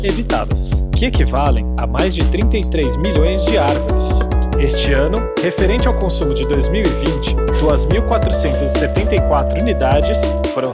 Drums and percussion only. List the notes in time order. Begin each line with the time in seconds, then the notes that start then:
0.09 snare, closed hi-hat
0.30 cross-stick, snare, closed hi-hat
0.51 kick, closed hi-hat
0.72 kick, closed hi-hat
0.93 kick, closed hi-hat
1.14 kick, closed hi-hat
1.36 open hi-hat
1.46 kick
1.57 closed hi-hat
1.78 closed hi-hat
1.99 cross-stick, snare, closed hi-hat
2.20 kick, snare, closed hi-hat
2.41 kick, closed hi-hat
2.63 closed hi-hat
2.84 closed hi-hat
3.05 open hi-hat
3.15 kick
3.26 closed hi-hat
3.47 snare, closed hi-hat
3.68 snare, closed hi-hat
3.75 closed hi-hat
3.82 closed hi-hat
3.89 kick, closed hi-hat
4.10 kick, closed hi-hat
4.21 cross-stick
4.31 kick, closed hi-hat
4.42 closed hi-hat
4.53 kick, closed hi-hat
4.74 open hi-hat
4.84 kick
4.95 closed hi-hat
5.16 closed hi-hat
5.37 cross-stick, snare, closed hi-hat
5.58 kick, snare, closed hi-hat
5.79 kick, closed hi-hat
6.01 closed hi-hat
6.22 closed hi-hat
6.43 closed hi-hat
6.53 kick
6.64 closed hi-hat
6.85 snare, closed hi-hat
7.06 cross-stick, snare, closed hi-hat
7.27 kick, closed hi-hat
7.48 kick, closed hi-hat
7.69 kick, closed hi-hat
7.91 kick, closed hi-hat
8.12 open hi-hat
8.22 kick
8.33 closed hi-hat
8.54 closed hi-hat
8.75 cross-stick, snare, closed hi-hat
8.96 kick, snare, closed hi-hat
9.17 kick, closed hi-hat
9.39 closed hi-hat
9.60 closed hi-hat
9.81 open hi-hat
9.91 kick
10.02 closed hi-hat
10.23 snare, closed hi-hat
10.44 snare, closed hi-hat
10.51 closed hi-hat
10.58 closed hi-hat
10.65 closed hi-hat